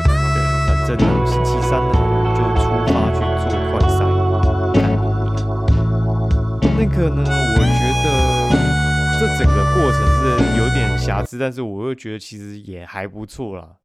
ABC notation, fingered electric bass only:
X:1
M:12/8
L:1/8
Q:3/8=64
K:F#m
V:1 name="Fingered electric bass" clef=bass
C,,3 B,,,3 A,,,3 E,,,3 | F,,,3 G,,,3 A,,,3 C,,3 | B,,,3 D,,3 C,,3 B,,,3 |]